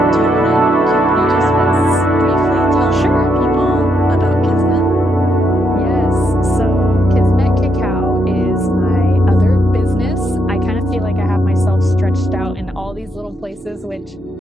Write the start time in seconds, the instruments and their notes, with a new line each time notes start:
Already playing: synth drone B1 F#2, ambient pad B2 D4 E4 F#4 A4
12.54 synth drone B1 F#2, synth texture F#4, impact